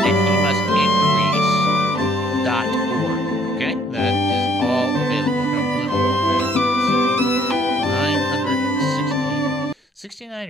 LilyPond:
<<
  \new Staff \with { instrumentName = "Violin" } { \time 3/4 \key d \mixolydian \tempo 4 = 93 b''4 c'''4 d'''4 | a''2~ a''8 r8 | g''4 a''4 b''4 | c'''8. e'''16 d'''4 e'''8 g''8 |
a''4 b''4 a''4 | }
  \new Staff \with { instrumentName = "Viola" } { \time 3/4 \key d \mixolydian d''4 c''8 e''8 d''8 b'8 | c''2~ c''8 r8 | r4 d''8 c''8 b'8 d''8 | c''4 b'8 c''8 b'4 |
d''8 c''8 b'8 c''8 d''4 | }
  \new Staff \with { instrumentName = "Cello" } { \time 3/4 \key d \mixolydian fis4 fis4 fis4 | c'2~ c'8. r16 | b16 d'16 b16 d'16 b16 d'16 b16 d'16 b16 d'16 b16 d'16 | b16 c'16 b16 c'16 b16 c'16 b16 c'16 b16 c'16 b16 c'16 |
c'16 d'16 c'16 d'16 c'16 d'16 c'16 d'16 c'16 d'16 c'16 d'16 | }
  \new Staff \with { instrumentName = "Upright piano" } { \time 3/4 \key d \mixolydian g,8 d'8 a8 d8 a8 d'8 | g,8 c'8 a8 e8 a8 c'8 | g,8 d'8 b8 d8 b8 d'8 | g,8 e'8 b8 g8 b8 e'8 |
g,8 d'8 c'8 d8 c'8 d'8 | }
>>